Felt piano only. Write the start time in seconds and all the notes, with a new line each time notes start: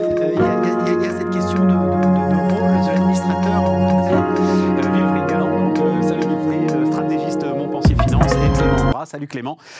Already playing: F3 D#4 G#4
0.37 F#3 A#3
0.42 F4 G#4
4.10 F#3 C#4 D#4
4.16 F4 G#4
8.21 C#3 C4 G#4
8.51 C#3
8.55 C4 A#4